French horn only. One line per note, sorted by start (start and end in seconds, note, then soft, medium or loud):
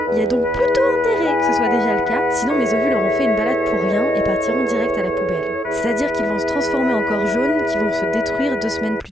0.46 1.23 E4 soft
1.24 2.05 E4 soft
2.07 2.48 E4 soft
2.50 2.93 E4 soft
2.95 3.91 E4 soft
3.94 5.04 E4 soft
5.05 5.64 E4 soft
5.66 9.00 E4 soft